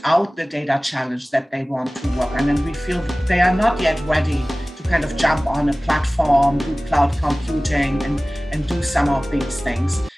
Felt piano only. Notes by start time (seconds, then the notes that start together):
Already playing: A3 B3 C4 E4 G4
2.03 B3 E4 F#4 G4 D5
2.29 B3 E4 G4 D5 F#5
3.43 B3 E4 F#4 G4 D5
3.69 B3 E4 F#4 G4 D5
4.31 B3 E4 G4 D5 F#5
4.84 A#3 D#4 F4 F#4 C#5
5.10 A#3 D#4 F4 F#4 C#5
6.24 A#3 D#4 F4 F#4 C#5
6.50 A#3 D#4 F4 F#4 C#5
7.47 A#3 D#4 F4 F#4 D#5
7.64 G#3 D#4 F4 G4 C5
7.90 G#3 D#4 F4 G4 C5
9.05 G#3 D#4 F4 G4 C5
9.31 G#3 D#4 F4 G4 C5
9.92 G#3 D#4 F4 G4 C5